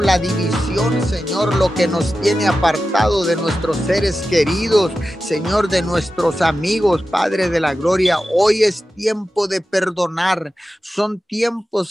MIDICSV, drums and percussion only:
0, 0, Header, 1, 2, 480
1, 0, Start_track
1, 0, Tempo, 491803
1, 1001, Time_signature, 4, 2, 24, 8
1, 11164, End_track
2, 0, Start_track
2, 0, Title_t, "Drums"
2, 38, Note_on_c, 9, 42, 90
2, 40, Note_on_c, 9, 36, 124
2, 43, Note_on_c, 9, 82, 44
2, 135, Note_off_c, 9, 42, 0
2, 137, Note_off_c, 9, 36, 0
2, 141, Note_off_c, 9, 82, 0
2, 174, Note_on_c, 9, 42, 42
2, 272, Note_off_c, 9, 42, 0
2, 279, Note_on_c, 9, 46, 105
2, 284, Note_on_c, 9, 82, 75
2, 377, Note_off_c, 9, 46, 0
2, 382, Note_off_c, 9, 82, 0
2, 417, Note_on_c, 9, 42, 39
2, 423, Note_on_c, 9, 82, 32
2, 515, Note_off_c, 9, 42, 0
2, 520, Note_off_c, 9, 82, 0
2, 520, Note_on_c, 9, 36, 117
2, 521, Note_on_c, 9, 42, 94
2, 525, Note_on_c, 9, 39, 124
2, 526, Note_on_c, 9, 82, 42
2, 617, Note_off_c, 9, 36, 0
2, 618, Note_off_c, 9, 42, 0
2, 622, Note_off_c, 9, 39, 0
2, 624, Note_off_c, 9, 82, 0
2, 657, Note_on_c, 9, 42, 37
2, 755, Note_off_c, 9, 42, 0
2, 761, Note_on_c, 9, 46, 112
2, 766, Note_on_c, 9, 82, 81
2, 858, Note_off_c, 9, 46, 0
2, 863, Note_off_c, 9, 82, 0
2, 897, Note_on_c, 9, 42, 37
2, 903, Note_on_c, 9, 82, 31
2, 995, Note_off_c, 9, 42, 0
2, 1000, Note_off_c, 9, 82, 0
2, 1000, Note_on_c, 9, 36, 125
2, 1001, Note_on_c, 9, 42, 91
2, 1006, Note_on_c, 9, 82, 45
2, 1097, Note_off_c, 9, 36, 0
2, 1098, Note_off_c, 9, 42, 0
2, 1104, Note_off_c, 9, 82, 0
2, 1138, Note_on_c, 9, 42, 37
2, 1143, Note_on_c, 9, 82, 32
2, 1235, Note_off_c, 9, 42, 0
2, 1241, Note_off_c, 9, 82, 0
2, 1241, Note_on_c, 9, 46, 112
2, 1246, Note_on_c, 9, 82, 77
2, 1338, Note_off_c, 9, 46, 0
2, 1344, Note_off_c, 9, 82, 0
2, 1376, Note_on_c, 9, 42, 40
2, 1381, Note_on_c, 9, 82, 34
2, 1473, Note_off_c, 9, 42, 0
2, 1479, Note_off_c, 9, 82, 0
2, 1479, Note_on_c, 9, 42, 86
2, 1480, Note_on_c, 9, 36, 110
2, 1483, Note_on_c, 9, 39, 120
2, 1485, Note_on_c, 9, 82, 46
2, 1577, Note_off_c, 9, 42, 0
2, 1578, Note_off_c, 9, 36, 0
2, 1581, Note_off_c, 9, 39, 0
2, 1582, Note_off_c, 9, 82, 0
2, 1615, Note_on_c, 9, 42, 40
2, 1619, Note_on_c, 9, 39, 37
2, 1713, Note_off_c, 9, 42, 0
2, 1717, Note_off_c, 9, 39, 0
2, 1719, Note_on_c, 9, 46, 110
2, 1724, Note_on_c, 9, 82, 74
2, 1816, Note_off_c, 9, 46, 0
2, 1822, Note_off_c, 9, 82, 0
2, 1857, Note_on_c, 9, 42, 39
2, 1862, Note_on_c, 9, 82, 33
2, 1954, Note_off_c, 9, 42, 0
2, 1959, Note_off_c, 9, 82, 0
2, 1960, Note_on_c, 9, 36, 123
2, 1960, Note_on_c, 9, 42, 88
2, 1965, Note_on_c, 9, 82, 44
2, 2058, Note_off_c, 9, 36, 0
2, 2058, Note_off_c, 9, 42, 0
2, 2063, Note_off_c, 9, 82, 0
2, 2098, Note_on_c, 9, 42, 39
2, 2103, Note_on_c, 9, 82, 31
2, 2195, Note_off_c, 9, 42, 0
2, 2200, Note_off_c, 9, 82, 0
2, 2200, Note_on_c, 9, 46, 105
2, 2205, Note_on_c, 9, 82, 80
2, 2297, Note_off_c, 9, 46, 0
2, 2303, Note_off_c, 9, 82, 0
2, 2337, Note_on_c, 9, 42, 37
2, 2342, Note_on_c, 9, 82, 34
2, 2435, Note_off_c, 9, 42, 0
2, 2440, Note_off_c, 9, 82, 0
2, 2440, Note_on_c, 9, 36, 110
2, 2441, Note_on_c, 9, 42, 90
2, 2445, Note_on_c, 9, 39, 118
2, 2446, Note_on_c, 9, 82, 43
2, 2538, Note_off_c, 9, 36, 0
2, 2538, Note_off_c, 9, 42, 0
2, 2542, Note_off_c, 9, 39, 0
2, 2544, Note_off_c, 9, 82, 0
2, 2578, Note_on_c, 9, 42, 38
2, 2675, Note_off_c, 9, 42, 0
2, 2682, Note_on_c, 9, 46, 111
2, 2687, Note_on_c, 9, 82, 74
2, 2780, Note_off_c, 9, 46, 0
2, 2785, Note_off_c, 9, 82, 0
2, 2817, Note_on_c, 9, 42, 37
2, 2822, Note_on_c, 9, 82, 32
2, 2915, Note_off_c, 9, 42, 0
2, 2920, Note_off_c, 9, 82, 0
2, 2921, Note_on_c, 9, 36, 117
2, 2921, Note_on_c, 9, 42, 88
2, 2926, Note_on_c, 9, 82, 48
2, 3018, Note_off_c, 9, 36, 0
2, 3018, Note_off_c, 9, 42, 0
2, 3024, Note_off_c, 9, 82, 0
2, 3058, Note_on_c, 9, 42, 39
2, 3063, Note_on_c, 9, 82, 32
2, 3155, Note_off_c, 9, 42, 0
2, 3160, Note_off_c, 9, 82, 0
2, 3161, Note_on_c, 9, 46, 105
2, 3166, Note_on_c, 9, 82, 81
2, 3258, Note_off_c, 9, 46, 0
2, 3264, Note_off_c, 9, 82, 0
2, 3299, Note_on_c, 9, 42, 40
2, 3304, Note_on_c, 9, 82, 36
2, 3397, Note_off_c, 9, 42, 0
2, 3401, Note_on_c, 9, 36, 105
2, 3402, Note_off_c, 9, 82, 0
2, 3402, Note_on_c, 9, 42, 88
2, 3406, Note_on_c, 9, 39, 122
2, 3407, Note_on_c, 9, 82, 46
2, 3498, Note_off_c, 9, 36, 0
2, 3500, Note_off_c, 9, 42, 0
2, 3503, Note_off_c, 9, 39, 0
2, 3505, Note_off_c, 9, 82, 0
2, 3536, Note_on_c, 9, 42, 39
2, 3634, Note_off_c, 9, 42, 0
2, 3640, Note_on_c, 9, 46, 106
2, 3645, Note_on_c, 9, 82, 83
2, 3737, Note_off_c, 9, 46, 0
2, 3743, Note_off_c, 9, 82, 0
2, 3778, Note_on_c, 9, 42, 38
2, 3783, Note_on_c, 9, 82, 35
2, 3876, Note_off_c, 9, 42, 0
2, 3881, Note_off_c, 9, 82, 0
2, 3881, Note_on_c, 9, 36, 120
2, 3882, Note_on_c, 9, 42, 90
2, 3887, Note_on_c, 9, 82, 45
2, 3979, Note_off_c, 9, 36, 0
2, 3979, Note_off_c, 9, 42, 0
2, 3985, Note_off_c, 9, 82, 0
2, 4019, Note_on_c, 9, 42, 40
2, 4117, Note_off_c, 9, 42, 0
2, 4122, Note_on_c, 9, 46, 104
2, 4128, Note_on_c, 9, 82, 79
2, 4220, Note_off_c, 9, 46, 0
2, 4225, Note_off_c, 9, 82, 0
2, 4260, Note_on_c, 9, 42, 39
2, 4265, Note_on_c, 9, 82, 35
2, 4357, Note_off_c, 9, 42, 0
2, 4361, Note_on_c, 9, 36, 104
2, 4363, Note_off_c, 9, 82, 0
2, 4364, Note_on_c, 9, 42, 87
2, 4368, Note_on_c, 9, 39, 114
2, 4370, Note_on_c, 9, 82, 44
2, 4459, Note_off_c, 9, 36, 0
2, 4462, Note_off_c, 9, 42, 0
2, 4466, Note_off_c, 9, 39, 0
2, 4467, Note_off_c, 9, 82, 0
2, 4499, Note_on_c, 9, 42, 38
2, 4597, Note_off_c, 9, 42, 0
2, 4604, Note_on_c, 9, 46, 110
2, 4610, Note_on_c, 9, 82, 80
2, 4702, Note_off_c, 9, 46, 0
2, 4707, Note_off_c, 9, 82, 0
2, 4740, Note_on_c, 9, 42, 38
2, 4746, Note_on_c, 9, 82, 34
2, 4838, Note_off_c, 9, 42, 0
2, 4841, Note_on_c, 9, 36, 115
2, 4843, Note_off_c, 9, 82, 0
2, 4845, Note_on_c, 9, 42, 95
2, 4850, Note_on_c, 9, 82, 49
2, 4939, Note_off_c, 9, 36, 0
2, 4942, Note_off_c, 9, 42, 0
2, 4947, Note_off_c, 9, 82, 0
2, 4980, Note_on_c, 9, 42, 40
2, 4985, Note_on_c, 9, 82, 34
2, 5078, Note_off_c, 9, 42, 0
2, 5082, Note_on_c, 9, 46, 101
2, 5083, Note_off_c, 9, 82, 0
2, 5087, Note_on_c, 9, 82, 83
2, 5179, Note_off_c, 9, 46, 0
2, 5185, Note_off_c, 9, 82, 0
2, 5219, Note_on_c, 9, 42, 43
2, 5224, Note_on_c, 9, 82, 36
2, 5317, Note_off_c, 9, 42, 0
2, 5321, Note_on_c, 9, 36, 108
2, 5322, Note_off_c, 9, 82, 0
2, 5322, Note_on_c, 9, 42, 95
2, 5326, Note_on_c, 9, 39, 118
2, 5327, Note_on_c, 9, 82, 45
2, 5419, Note_off_c, 9, 36, 0
2, 5420, Note_off_c, 9, 42, 0
2, 5424, Note_off_c, 9, 39, 0
2, 5425, Note_off_c, 9, 82, 0
2, 5461, Note_on_c, 9, 42, 43
2, 5464, Note_on_c, 9, 39, 38
2, 5558, Note_off_c, 9, 42, 0
2, 5562, Note_off_c, 9, 39, 0
2, 5562, Note_on_c, 9, 46, 105
2, 5567, Note_on_c, 9, 82, 81
2, 5660, Note_off_c, 9, 46, 0
2, 5665, Note_off_c, 9, 82, 0
2, 5697, Note_on_c, 9, 42, 38
2, 5702, Note_on_c, 9, 82, 34
2, 5795, Note_off_c, 9, 42, 0
2, 5800, Note_off_c, 9, 82, 0
2, 5800, Note_on_c, 9, 42, 95
2, 5801, Note_on_c, 9, 36, 124
2, 5806, Note_on_c, 9, 82, 46
2, 5898, Note_off_c, 9, 36, 0
2, 5898, Note_off_c, 9, 42, 0
2, 5903, Note_off_c, 9, 82, 0
2, 5939, Note_on_c, 9, 42, 42
2, 6036, Note_off_c, 9, 42, 0
2, 6041, Note_on_c, 9, 46, 107
2, 6046, Note_on_c, 9, 82, 81
2, 6138, Note_off_c, 9, 46, 0
2, 6143, Note_off_c, 9, 82, 0
2, 6180, Note_on_c, 9, 42, 40
2, 6185, Note_on_c, 9, 82, 35
2, 6277, Note_off_c, 9, 42, 0
2, 6281, Note_on_c, 9, 36, 102
2, 6282, Note_off_c, 9, 82, 0
2, 6283, Note_on_c, 9, 42, 93
2, 6287, Note_on_c, 9, 39, 116
2, 6289, Note_on_c, 9, 82, 47
2, 6378, Note_off_c, 9, 36, 0
2, 6381, Note_off_c, 9, 42, 0
2, 6385, Note_off_c, 9, 39, 0
2, 6386, Note_off_c, 9, 82, 0
2, 6419, Note_on_c, 9, 42, 38
2, 6517, Note_off_c, 9, 42, 0
2, 6523, Note_on_c, 9, 46, 100
2, 6528, Note_on_c, 9, 82, 82
2, 6620, Note_off_c, 9, 46, 0
2, 6625, Note_off_c, 9, 82, 0
2, 6659, Note_on_c, 9, 42, 38
2, 6664, Note_on_c, 9, 82, 34
2, 6756, Note_off_c, 9, 42, 0
2, 6760, Note_on_c, 9, 36, 123
2, 6761, Note_off_c, 9, 82, 0
2, 6761, Note_on_c, 9, 42, 101
2, 6767, Note_on_c, 9, 82, 51
2, 6858, Note_off_c, 9, 36, 0
2, 6859, Note_off_c, 9, 42, 0
2, 6864, Note_off_c, 9, 82, 0
2, 6897, Note_on_c, 9, 42, 42
2, 6903, Note_on_c, 9, 82, 33
2, 6995, Note_off_c, 9, 42, 0
2, 7000, Note_off_c, 9, 82, 0
2, 7002, Note_on_c, 9, 46, 97
2, 7007, Note_on_c, 9, 82, 82
2, 7100, Note_off_c, 9, 46, 0
2, 7105, Note_off_c, 9, 82, 0
2, 7139, Note_on_c, 9, 42, 45
2, 7144, Note_on_c, 9, 82, 37
2, 7237, Note_off_c, 9, 42, 0
2, 7240, Note_on_c, 9, 36, 105
2, 7242, Note_off_c, 9, 82, 0
2, 7243, Note_on_c, 9, 42, 98
2, 7246, Note_on_c, 9, 39, 118
2, 7248, Note_on_c, 9, 82, 48
2, 7338, Note_off_c, 9, 36, 0
2, 7340, Note_off_c, 9, 42, 0
2, 7344, Note_off_c, 9, 39, 0
2, 7345, Note_off_c, 9, 82, 0
2, 7380, Note_on_c, 9, 42, 41
2, 7477, Note_off_c, 9, 42, 0
2, 7482, Note_on_c, 9, 46, 102
2, 7487, Note_on_c, 9, 82, 86
2, 7579, Note_off_c, 9, 46, 0
2, 7584, Note_off_c, 9, 82, 0
2, 7619, Note_on_c, 9, 42, 40
2, 7625, Note_on_c, 9, 82, 36
2, 7717, Note_off_c, 9, 42, 0
2, 7721, Note_on_c, 9, 36, 117
2, 7722, Note_off_c, 9, 82, 0
2, 7723, Note_on_c, 9, 42, 100
2, 7728, Note_on_c, 9, 82, 50
2, 7818, Note_off_c, 9, 36, 0
2, 7820, Note_off_c, 9, 42, 0
2, 7826, Note_off_c, 9, 82, 0
2, 7859, Note_on_c, 9, 42, 42
2, 7956, Note_off_c, 9, 42, 0
2, 7962, Note_on_c, 9, 46, 102
2, 7967, Note_on_c, 9, 82, 84
2, 8060, Note_off_c, 9, 46, 0
2, 8065, Note_off_c, 9, 82, 0
2, 8100, Note_on_c, 9, 42, 40
2, 8105, Note_on_c, 9, 82, 35
2, 8197, Note_off_c, 9, 42, 0
2, 8201, Note_on_c, 9, 36, 100
2, 8202, Note_off_c, 9, 82, 0
2, 8203, Note_on_c, 9, 42, 97
2, 8207, Note_on_c, 9, 39, 115
2, 8208, Note_on_c, 9, 82, 49
2, 8298, Note_off_c, 9, 36, 0
2, 8300, Note_off_c, 9, 42, 0
2, 8304, Note_off_c, 9, 39, 0
2, 8306, Note_off_c, 9, 82, 0
2, 8339, Note_on_c, 9, 42, 40
2, 8437, Note_off_c, 9, 42, 0
2, 8444, Note_on_c, 9, 46, 106
2, 8450, Note_on_c, 9, 82, 86
2, 8542, Note_off_c, 9, 46, 0
2, 8547, Note_off_c, 9, 82, 0
2, 8582, Note_on_c, 9, 42, 42
2, 8587, Note_on_c, 9, 82, 35
2, 8680, Note_off_c, 9, 42, 0
2, 8681, Note_on_c, 9, 36, 119
2, 8684, Note_on_c, 9, 42, 98
2, 8685, Note_off_c, 9, 82, 0
2, 8689, Note_on_c, 9, 82, 48
2, 8778, Note_off_c, 9, 36, 0
2, 8782, Note_off_c, 9, 42, 0
2, 8787, Note_off_c, 9, 82, 0
2, 8820, Note_on_c, 9, 42, 44
2, 8825, Note_on_c, 9, 82, 34
2, 8918, Note_off_c, 9, 42, 0
2, 8922, Note_on_c, 9, 46, 108
2, 8923, Note_off_c, 9, 82, 0
2, 8927, Note_on_c, 9, 82, 80
2, 9019, Note_off_c, 9, 46, 0
2, 9024, Note_off_c, 9, 82, 0
2, 9059, Note_on_c, 9, 42, 47
2, 9064, Note_on_c, 9, 82, 38
2, 9157, Note_off_c, 9, 42, 0
2, 9160, Note_on_c, 9, 42, 99
2, 9161, Note_on_c, 9, 36, 107
2, 9162, Note_off_c, 9, 82, 0
2, 9164, Note_on_c, 9, 39, 124
2, 9165, Note_on_c, 9, 82, 48
2, 9258, Note_off_c, 9, 36, 0
2, 9258, Note_off_c, 9, 42, 0
2, 9261, Note_off_c, 9, 39, 0
2, 9263, Note_off_c, 9, 82, 0
2, 9297, Note_on_c, 9, 42, 41
2, 9300, Note_on_c, 9, 39, 40
2, 9302, Note_on_c, 9, 82, 34
2, 9394, Note_off_c, 9, 42, 0
2, 9398, Note_off_c, 9, 39, 0
2, 9399, Note_off_c, 9, 82, 0
2, 9400, Note_on_c, 9, 46, 107
2, 9405, Note_on_c, 9, 82, 88
2, 9498, Note_off_c, 9, 46, 0
2, 9503, Note_off_c, 9, 82, 0
2, 9539, Note_on_c, 9, 42, 43
2, 9544, Note_on_c, 9, 82, 37
2, 9636, Note_off_c, 9, 42, 0
2, 9641, Note_on_c, 9, 36, 122
2, 9642, Note_off_c, 9, 82, 0
2, 9642, Note_on_c, 9, 42, 103
2, 9647, Note_on_c, 9, 82, 47
2, 9739, Note_off_c, 9, 36, 0
2, 9739, Note_off_c, 9, 42, 0
2, 9744, Note_off_c, 9, 82, 0
2, 9780, Note_on_c, 9, 42, 46
2, 9785, Note_on_c, 9, 82, 34
2, 9877, Note_off_c, 9, 42, 0
2, 9882, Note_off_c, 9, 82, 0
2, 9884, Note_on_c, 9, 46, 100
2, 9889, Note_on_c, 9, 82, 83
2, 9982, Note_off_c, 9, 46, 0
2, 9987, Note_off_c, 9, 82, 0
2, 10021, Note_on_c, 9, 42, 42
2, 10026, Note_on_c, 9, 82, 35
2, 10118, Note_off_c, 9, 42, 0
2, 10122, Note_on_c, 9, 36, 100
2, 10124, Note_off_c, 9, 82, 0
2, 10124, Note_on_c, 9, 42, 99
2, 10128, Note_on_c, 9, 39, 121
2, 10129, Note_on_c, 9, 82, 48
2, 10219, Note_off_c, 9, 36, 0
2, 10222, Note_off_c, 9, 42, 0
2, 10225, Note_off_c, 9, 39, 0
2, 10227, Note_off_c, 9, 82, 0
2, 10260, Note_on_c, 9, 42, 43
2, 10265, Note_on_c, 9, 82, 31
2, 10357, Note_off_c, 9, 42, 0
2, 10362, Note_off_c, 9, 82, 0
2, 10362, Note_on_c, 9, 46, 106
2, 10368, Note_on_c, 9, 82, 83
2, 10460, Note_off_c, 9, 46, 0
2, 10465, Note_off_c, 9, 82, 0
2, 10498, Note_on_c, 9, 42, 42
2, 10503, Note_on_c, 9, 82, 35
2, 10596, Note_off_c, 9, 42, 0
2, 10601, Note_off_c, 9, 82, 0
2, 11164, End_track
0, 0, End_of_file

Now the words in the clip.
la división, Señor, lo que nos tiene apartado de nuestros seres queridos, Señor, de nuestros amigos, Padre de la Gloria. Hoy es tiempo de perdonar. Son tiempos,